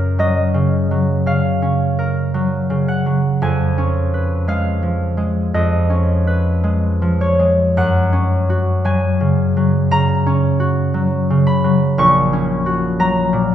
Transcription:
Already playing: F#2 F#3 C#4 A#4 C#5
0.19 F#3 D#5
0.54 C#3
0.91 F#3
1.26 C#3 F5
1.62 C#4
1.99 A#4
2.34 F#3
2.70 C#3
2.88 F#5
3.06 F#3
3.42 F2 G#5
3.78 C#4
4.14 B4
4.48 G#3 F5
4.82 F3
5.17 G#3
5.54 F2 D#5
5.90 C#4
6.27 B4
6.64 G#3
7.02 F3
7.21 C#5
7.39 G#3
7.77 F#2 F#5
8.13 C#4
8.50 F#4
8.85 F#3 G#5
9.21 C#3
9.57 F#3
9.91 C#3 A#5
10.27 C#4
10.60 F#4
10.94 F#3
11.30 C#3
11.47 B5
11.64 F#3
11.98 A#1 C#6
12.33 C#4
12.66 F#4
12.99 F#3 A#5
13.33 A#2

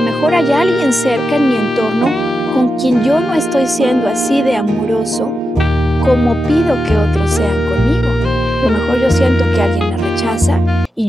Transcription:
Already playing: A#2 D#3 A#3 D#4 F4 G4 C5
0.24 D#3 A#3 D#4 G4 A#4
0.70 A#3 D#4 G4 A#4
1.13 D#3 A#3 D#4 G4 A#4
1.57 A#3 D#4 F4
2.01 F2 D#3 F3 A#3 D#4 F4
2.06 G4
2.46 F3 A#3 D#4 F4
2.90 F2 D#3 F3 A#3 D#4 F4 G#4
2.95 F4
3.34 F3 A#3 D#4 F4 G4
3.78 F3 A#3 D#4 F4 G#4
3.83 F4
4.22 F3 A#3 D#4 F4 G4
4.67 F2 D#3 F3 A#3 D#4 F4 G#4
5.12 A#3 D#4 F4
5.55 D#2 A#2 D#3 A#3 D#4 G4
5.60 G4
5.99 A#3 D#4 G4
6.04 D#4
6.43 D#3 A#3 D#4 G4
6.49 F4
6.87 D#2 A#3 D#4 F4 G4
7.15 G4
7.31 D#3 A#3 D#4 G4
7.37 A#4
7.76 A#1 A#3 D#4 G4
8.03 A#4
8.20 D#3 A#3 D#4 G4
8.25 C5
8.64 D#2 A#3 D#4 G4
8.69 A#4
9.08 F2 D#3 F3 A#3 D#4 F4
9.14 A#4
9.52 F3 A#3 D#4 F4
9.81 G#4
9.96 F2 D#3 F3 A#3 D#4 F4
10.02 G4
10.40 F2 F3 A#3 D#4 F4
10.67 F4

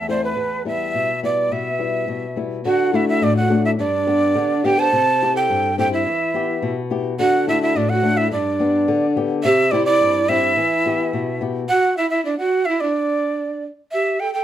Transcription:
Already playing: E2
0.08 A3 C4 E4 C5 D5
0.23 B4
0.36 E2
0.65 G3 B3 E4 E5
0.94 B2
1.23 G3 B3 E4 D5
1.51 B2 E5
1.79 G3 B3 E4
2.08 B2
2.36 G3 B3 E4
2.65 D3 F#4 F#5
2.93 A3 D4 E4 F#4 E5
3.09 E4 E5
3.22 A2 D4 D5
3.37 F#4 F#5
3.50 A3 D4 F#4
3.65 E4 E5
3.79 G2 D4 D5
4.07 B3 D4 G4
4.35 D3
4.64 B3 D4 G4 G5
4.79 C5 A5
4.93 C3
5.22 C4 E4 G4
5.35 A4 G5
5.50 G2
5.78 C4 E4 G4 A4 G5
5.92 E4 E5
6.07 E3
6.34 B3 E4 G4
6.62 B2
6.90 B3 E4 G4
7.19 D3 F#4 F#5
7.47 A3 D4 E4 F#4 E5
7.62 E4 E5
7.75 A2 D4 D5
7.89 F#4 F#5
8.03 A3 D4 F#4
8.17 E4 E5
8.31 G2 D4 D5
8.60 B3 D4 G4
8.88 D3
9.16 B3 D4 G4
9.43 C3 G4 E5
9.71 C4 E4 G4 D5
9.85 E4 D5
10.01 G2
10.29 C4 E4 G4 E5
10.57 E3
10.86 B3 E4 G4
11.13 B2
11.41 B3 E4 G4
11.69 F#4 F#5
11.97 E4 E5
12.10 E4 E5
12.25 D4 D5
12.38 F#4 F#5
12.65 E4 E5
12.80 D4 D5
13.92 G4 E5
14.20 A4 G5
14.34 A4 G5

